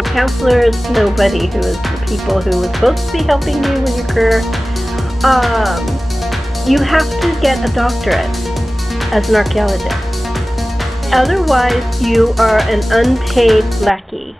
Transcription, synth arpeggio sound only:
0.06 F#4
0.17 A#3
0.28 A#3
0.40 A#4
0.51 A#3
0.62 A#3
0.73 F#4
0.84 A#3
0.95 A#3
1.07 A#4
1.18 A#3
1.29 A#3
1.40 F#4
1.52 A#3
1.63 A#3
1.74 A#4
1.85 A#3
1.96 A#3
2.07 F#4
2.19 A#3
2.29 A#3
2.41 A#4
2.52 A#3
2.64 A#3
2.74 F#4
2.86 A#3
2.97 A#3
3.08 A#4
3.19 A#3
3.31 A#3
3.42 F#4
3.53 A#3
3.64 A#3
3.76 A#4
3.87 A#3
3.98 A#3
4.09 F#4
4.21 A#3
4.31 A#3
4.43 A#4
4.54 A#3
4.65 A#3
4.76 F#4
4.87 A#3
4.98 A#3
5.10 A#4
5.21 A#3
5.32 A#3
5.43 F#4
5.55 A#3
5.66 A#3
5.77 A#4
5.88 A#3
6.00 A#3
6.10 F#4
6.22 A#3
6.33 A#3
6.44 A#4
6.55 A#3
6.67 A#3
6.78 F#4
6.89 A#3
7.00 A#3
7.12 A#4
7.22 A#3
7.34 A#3
7.45 F#4
7.56 A#3
7.67 A#3
7.79 A#4
7.90 A#3
8.01 A#3
8.12 F#4
8.23 A#3
8.34 A#3
8.45 A#4
8.56 A#3
8.68 A#3
8.79 F#4
8.90 A#3
9.01 A#3
9.13 A#4
9.24 A#3
9.35 A#3
9.46 F#4
9.57 A#3
9.68 A#3
9.80 A#4
9.91 A#3
10.02 A#3
10.13 F#4
10.25 A#3
10.35 A#3
10.47 A#4
10.58 A#3
10.69 A#3
10.80 A#3
10.92 A#3
11.03 C#4
11.14 F#4
11.25 A#3
11.37 A#4
11.48 A#3
11.59 A#3
11.70 F#4
11.81 A#3
11.92 A#3
12.04 A#4
12.15 A#3
12.26 A#3
12.37 F#4
12.49 A#3
12.59 A#3
12.71 A#4
12.82 A#3
12.93 A#3
13.04 F#4
13.16 A#3
13.27 A#3
13.38 A#4
13.49 A#3
13.61 A#3
13.71 F#4
13.83 A#3

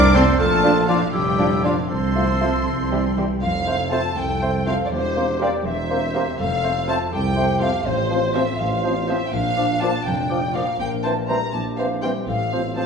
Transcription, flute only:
0.15 A5
0.64 F5
0.89 F5
1.39 F5
1.65 F5
2.16 F5
2.41 F5
2.91 E5
3.17 E5
3.43 F5
3.92 A5
4.17 G5
4.67 F5
4.92 C5
5.41 D5
5.66 E5
6.40 F5
6.89 A5
7.13 G5
7.62 F5
7.86 C5
8.35 E5
8.60 F5
9.08 E5
9.33 F5
9.82 A5
10.06 G5
10.55 F5
10.80 G5
11.04 A5
11.29 A#5
11.54 A5
11.79 F5
12.03 G5
12.28 F5
12.77 A5

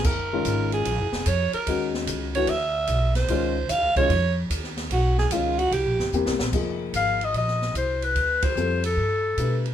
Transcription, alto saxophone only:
0.06 A#4
0.74 G#4
1.28 C#5
1.54 A#4
2.35 C#5
2.49 E5
3.16 C5
3.71 F5
3.97 C#5
4.93 F#4
5.19 G#4
5.33 F4
5.58 F#4
5.73 G4

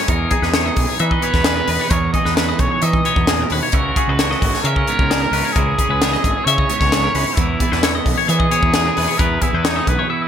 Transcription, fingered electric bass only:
0.08 E2
0.42 E2
0.77 B1
1.00 E3
1.34 E2
1.68 E2
1.91 E2
2.25 E2
2.59 B1
2.82 E3
3.16 E2
3.51 D#2
3.73 C#2
4.08 C#2
4.42 G#1
4.64 C#3
4.99 C#2
5.31 C#2
5.56 C#2
5.89 C#2
6.24 G#1
6.46 C#3
6.81 C#2
7.14 C#2
7.38 E2
7.72 E2
8.06 B1
8.29 E3
8.63 E2
8.97 E2
9.19 E2
9.53 E2
9.87 B1

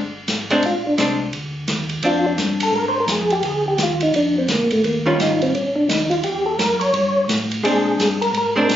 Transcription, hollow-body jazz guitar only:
0.50 G#3 C4 D4
0.98 G#3 C4 D4
2.04 C4 D4
5.06 D#3 G3 C#4 F4
7.63 G#3 C4 D4
8.56 G#3 C4 D4

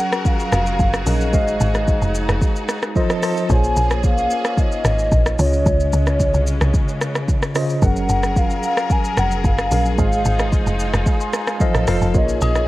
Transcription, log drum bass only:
0.53 F1
0.80 F#1
1.07 A#1
1.34 G#1
1.61 G#1
2.02 F1
2.29 F1
3.50 A#1
3.77 A#1
4.85 G#1
5.12 A#1
5.39 C#2
5.66 C#2
5.93 C#2
6.34 C2
6.61 C2
7.82 F#1
8.09 F#1
9.17 F1
9.44 F#1
9.71 A#1
9.98 G#1
10.25 G#1
10.66 F1
10.94 F1
11.75 A1
11.88 F1
12.02 F1
12.15 A#1
12.42 A#1

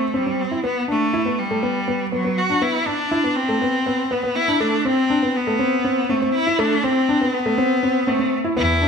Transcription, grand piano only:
0.14 C4
0.26 C4
0.51 E4
0.64 B3
0.88 D4
1.13 E4
1.26 B3
1.51 A3
1.63 B3
1.88 B3
2.12 B3
2.24 B3
2.50 D4
2.62 B3
2.86 D4
3.11 E4
3.24 B3
3.49 A3
3.62 B3
3.86 B3
4.11 B3
4.23 B3
4.48 D4
4.60 A3
4.85 C4
5.10 D4
5.23 B3
5.47 A3
5.59 C4
5.85 C4
6.09 C4
6.22 C4
6.47 E4
6.59 A3
6.84 C4
7.09 D4
7.21 B3
7.46 A3
7.58 C4
7.83 C4
8.07 C4
8.19 C4
8.44 E4
8.57 B3
8.82 D4

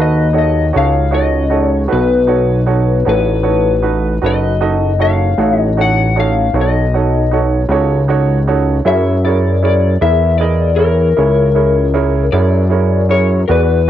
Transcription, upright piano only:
Already playing: D#4 F#4 A4 B4
0.33 D#4 F#4 A4 C#5
0.73 D#4 F#4 A4 C#5
1.11 D#4 F#4 A4 C#5
1.50 D#4 F#4 A4 C#5
1.88 D#4 F#4 A4 B4
2.27 D#4 F#4 A4 C#5
2.66 D#4 F#4 A4 C#5
3.05 D#4 F#4 A4 C#5
3.43 D#4 F#4 A4 C#5
3.82 D#4 F#4 A4 B4
4.22 D#4 F#4 A4 B4
4.61 D#4 F#4 A4 D#5
4.99 D#4 F#4 A4 C#5
5.38 D#4 F#4 A4 C#5
5.77 D#4 F#4 A4 C#5
6.16 D#4 F#4 A4 C#5
6.54 D#4 F#4 A4 C#5
6.94 D#4 F#4 A4 C#5
7.31 D#4 F#4 A4 C#5
7.70 D#4 F#4 A4 C#5
8.08 D#4 F#4 A4 C#5
8.47 D#4 F#4 A4 C#5
8.85 E4 G#4 A#4 C#5
9.25 E4 G#4 A#4 C#5
9.63 E4 G#4 A#4 C#5
10.01 E4 G#4 A#4 E5
10.40 E4 G#4 A#4 D#5
10.77 E4 G#4 A#4 C#5
11.17 E4 G#4 A#4 C#5
11.55 E4 G#4 A#4 C#5
11.94 E4 G#4 A#4 C#5
12.32 E4 G#4 A#4 C#5
12.70 E4 G#4 A#4 C#5
13.09 E4 G#4 A#4 C#5
13.49 F#4 G#4 B4 D5

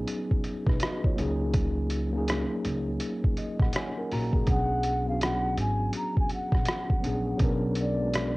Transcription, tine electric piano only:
Already playing: F#3 B3 C#4 D#4 G#4
0.68 D#4 B4
0.82 F#4 D#5
1.06 F4 C#5
1.15 F#3 A#3 C#4
1.20 D#4 G#4
2.11 F#3 A#3 C#4
2.16 D#4 G#4
3.38 D#5
3.62 F#5
3.76 F4 C#5 G#5
3.98 C#4 A#4
4.13 A#3 F#4 A#5
4.36 G#4
4.45 F#3 B3 C#4
4.50 D4 G#4
5.05 F#3 B3 C#4
5.10 D4 F#4
7.00 F#3 B3 C#4
7.05 D4 G#4
7.37 F#3 B3 C#4
7.42 D4 A#4
7.96 F#3 G#3 B3
8.01 D4 F#4

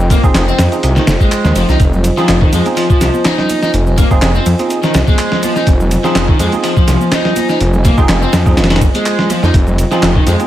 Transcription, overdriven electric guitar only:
0.11 A#3
0.48 C4
0.97 D#3
1.21 G#3
1.56 F3
1.69 D#4
2.18 F3
2.41 D#3
2.53 G#3
2.77 F3
2.90 F3
3.25 D#4
3.62 D#4
3.98 A#3
4.35 C4
4.83 D#3
5.08 G#3
5.43 F3
5.56 D#4
6.05 F3
6.29 D#3
6.40 G#3
6.64 F3
6.77 F3
7.12 D#4
7.50 D#4
7.85 A#3
8.22 C4
8.71 D#3
8.95 G#3
9.30 F3
9.43 D#4
9.92 F3
10.16 D#3
10.27 G#3

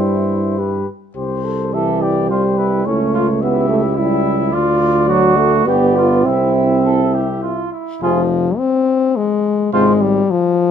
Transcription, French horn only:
Already playing: E4
0.58 G4
1.16 G4
1.44 A4
1.73 G4
2.87 E4
3.15 F4
3.42 G4
3.98 E4
4.26 E4
4.54 F4
5.09 F#4
5.67 G4
5.95 F4
6.26 E4
8.02 F3
8.58 C4
9.16 G#3
9.74 G#3
10.01 G3
10.31 F3

